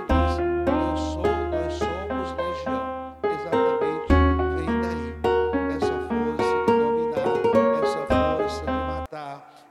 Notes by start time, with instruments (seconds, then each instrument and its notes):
0.09 upright bass D#2, grand piano C4, nylon-string guitar F4
0.38 grand piano F4
0.67 grand piano C4, nylon-string guitar D#4
1.24 nylon-string guitar F4, grand piano G#4
1.52 grand piano D#4
1.81 grand piano G#4, nylon-string guitar G#4
2.10 grand piano C4
2.38 grand piano C5
2.66 grand piano C4
3.24 grand piano G#4
3.52 grand piano C4, nylon-string guitar A#4
3.81 grand piano G#4
4.09 upright bass D#2, grand piano C#4, nylon-string guitar F#4
4.39 grand piano F#4
4.67 grand piano A#3
5.24 grand piano F#4, nylon-string guitar A#4
5.53 grand piano C#4
5.82 grand piano F#4, nylon-string guitar G#4
6.10 grand piano A#3
6.39 nylon-string guitar F#4, grand piano A#4
6.67 grand piano A#3, nylon-string guitar A#4
7.17 nylon-string guitar C5
7.24 grand piano F#4, nylon-string guitar A#4
7.35 nylon-string guitar G#4
7.44 nylon-string guitar A#4
7.53 grand piano A#3, nylon-string guitar C#5
7.82 grand piano G#4
8.10 upright bass D#2, grand piano C4, nylon-string guitar D#5
8.39 grand piano G#4
8.67 grand piano C4